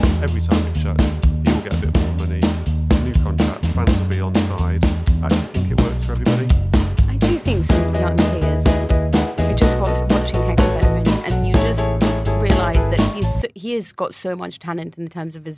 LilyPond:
<<
  \new Staff \with { instrumentName = "Grand piano" } { \time 4/4 \key e \major \tempo 4 = 125 << { <b' gis''>8 r2. r8 | r1 | r1 | r1 |
r1 | r2. <fis' dis'' b''>8 <a' fis''>8~ | <a' fis''>8 r2 r8 <e'' cis'''>8 <cis'' a''>8 | } \\ { r1 | r1 | r1 | r1 |
<e' gis' b' dis''>8 <e' gis' b' dis''>8 <e' gis' b' dis''>8 <e' gis' b' dis''>8 <e' gis' b' dis''>8 <e' gis' b' dis''>8 <e' gis' b' fis''>8 <e' gis' b' dis''>8 | <fis' a' b' dis''>8 <fis' a' b' dis''>8 <fis' a' b' dis''>8 <fis' a' b' dis''>8 <fis' a' b' cis''>8 <fis' a' b' dis''>8 r4 | <e' gis' a' cis''>8 <e' gis' a' cis''>8 <e' gis' a' cis''>8 <e' gis' a' cis''>8 <e' gis' a' cis''>8 <e' gis' a' b'>8 r4 | } >> }
  \new Staff \with { instrumentName = "Grand piano" } { \clef bass \time 4/4 \key e \major r1 | r1 | r1 | r1 |
e4. r2 r8 | b,4. r2 r8 | a,4. r2 r8 | }
  \new Staff \with { instrumentName = "Fingered electric bass" } { \clef bass \time 4/4 \key e \major e,4. dis,4 dis,8. r16 e,16 dis,16 | r4. dis,4 dis,8. r16 e,16 eis,16 | fis,4. e,4 e,8. r16 fis,16 ais,,16 | b,,4 b,8 fis,,4 gis,,8. r16 fis,,16 dis,16 |
e,4. dis,4 dis,8. r16 e,16 ais,,16 | b,,4. a,,4 a,,8. r16 b,,16 gis,,16 | a,,4. gis,,4 gis,,8. r16 a,,16 ais,,16 | }
  \new DrumStaff \with { instrumentName = "Drums" } \drummode { \time 4/4 <hh bd sn>8 hh8 <hh sn>8 hh8 <hh bd sn>8 <hh bd>8 <hh sn>8 <hh sn>8 | <hh bd sn>8 hh8 <hh sn>8 hh8 <hh bd sn>8 <hh bd>8 <hh sn>8 <hh sn>8 | <hh bd sn>8 hh8 <hh sn>8 hh8 <hh bd sn>8 <hh bd>8 <hh sn>8 hh8 | <hh bd sn>8 hh8 <hh sn>8 <hh bd>8 <hh bd sn>8 <hh bd>8 <hh sn>8 <hh sn>8 |
<hh bd sn>8 hh8 <hh sn>8 hh8 <hh bd sn>8 <hh bd>8 <hh sn>8 <hh sn>8 | <hh bd sn>8 hh8 <hh sn>8 hh8 <hh bd sn>8 <hh bd>8 <hh sn>8 hh8 | <hh bd sn>8 hh8 <hh sn>8 hh8 <hh bd sn>8 <hh bd>8 <hh sn>8 hh8 | }
>>